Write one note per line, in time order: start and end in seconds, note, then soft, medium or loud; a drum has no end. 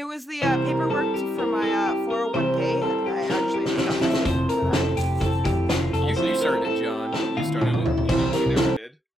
0.42 0.90 C3 medium
0.42 0.95 E3 medium
0.42 0.88 G3 medium
0.42 0.90 C4 medium
0.42 0.90 E4 medium
0.42 0.91 A#4 medium
0.42 0.67 C5 medium
0.67 0.90 A#4 medium
0.90 1.36 G3 medium
0.90 1.39 C4 medium
0.90 1.40 E4 medium
0.90 1.14 A4 medium
0.90 1.39 A#4 medium
1.14 1.38 G4 medium
1.37 2.33 G3 medium
1.37 2.35 C4 medium
1.37 2.35 E4 medium
1.37 1.62 A#4 medium
1.42 2.34 A#4 medium
1.62 1.86 A4 medium
1.86 2.10 G4 medium
2.10 2.34 A#4 medium
2.33 2.82 C3 medium
2.33 2.87 E3 medium
2.33 2.80 G3 medium
2.33 2.82 C4 medium
2.33 2.83 E4 medium
2.33 2.82 A#4 medium
2.33 2.57 C5 medium
2.58 2.81 A#4 medium
2.82 3.28 G3 medium
2.82 3.30 C4 medium
2.82 3.30 E4 medium
2.82 3.06 A4 medium
2.82 3.30 A#4 medium
3.06 3.30 G4 medium
3.29 4.01 G3 medium
3.29 4.02 C4 medium
3.29 4.01 E4 medium
3.29 3.54 A#4 medium
3.29 4.01 A#4 medium
3.29 snare soft
3.54 3.99 G4 medium
3.65 snare medium
3.78 snare medium
3.90 snare medium
4.01 4.74 F3 medium
4.01 4.73 A3 medium
4.01 4.74 C4 medium
4.01 4.75 E4 medium
4.01 4.25 E4 medium
4.01 4.74 A4 medium
4.01 snare medium
4.14 snare medium
4.25 4.46 F1 loud
4.25 4.49 C5 medium
4.25 kick medium
4.25 closed hi-hat medium
4.49 4.73 A#4 medium
4.49 closed hi-hat medium
4.62 4.72 F1 medium
4.73 4.93 F1 medium
4.73 5.20 A3 medium
4.73 5.22 C4 medium
4.73 5.23 E4 medium
4.73 4.97 A4 medium
4.73 5.23 A4 medium
4.73 snare loud
4.73 closed hi-hat medium
4.97 5.17 F1 medium
4.97 5.21 G4 medium
4.97 closed hi-hat medium
5.21 5.41 F1 medium
5.21 6.16 A3 medium
5.21 6.17 C4 medium
5.21 6.18 E4 medium
5.21 5.45 A4 medium
5.21 kick medium
5.21 closed hi-hat medium
5.26 6.17 A4 medium
5.45 5.65 F2 medium
5.45 5.69 G4 medium
5.45 kick medium
5.45 closed hi-hat medium
5.69 5.89 F1 medium
5.69 5.93 F4 medium
5.69 snare loud
5.69 closed hi-hat medium
5.93 6.13 F1 medium
5.93 6.16 A4 medium
5.93 closed hi-hat medium
6.17 6.65 F3 medium
6.17 6.65 A3 medium
6.17 6.66 C4 medium
6.17 6.67 E4 medium
6.17 6.66 A4 medium
6.17 6.41 C5 medium
6.41 6.64 A#4 medium
6.65 7.11 A3 medium
6.65 7.14 C4 medium
6.65 7.15 E4 medium
6.65 6.89 A4 medium
6.65 7.15 A4 medium
6.89 7.13 G4 medium
7.13 8.09 A3 medium
7.13 8.10 C4 medium
7.13 8.11 E4 medium
7.13 7.37 A4 medium
7.13 snare soft
7.18 8.11 A4 medium
7.37 7.85 F4 medium
7.37 high tom medium
7.61 mid tom medium
7.74 mid tom medium
7.85 8.09 E4 medium
7.85 floor tom medium
7.98 floor tom medium
8.09 8.29 C2 medium
8.09 8.34 C3 medium
8.09 8.34 E3 medium
8.09 8.34 G3 medium
8.09 8.33 C4 medium
8.09 8.33 E4 medium
8.09 8.32 A#4 medium
8.09 8.32 C5 medium
8.09 kick loud
8.09 crash medium
8.33 8.56 G3 soft
8.33 8.56 C4 soft
8.33 8.57 E4 soft
8.33 8.56 A#4 medium
8.33 8.57 A#4 soft
8.33 snare soft
8.33 closed hi-hat medium
8.46 8.65 C2 medium
8.56 8.77 C3 medium
8.56 8.77 E3 medium
8.56 8.77 G3 medium
8.56 8.77 C4 medium
8.56 8.77 E4 medium
8.56 8.77 A4 medium
8.56 8.77 A#4 medium
8.56 snare loud
8.56 closed hi-hat medium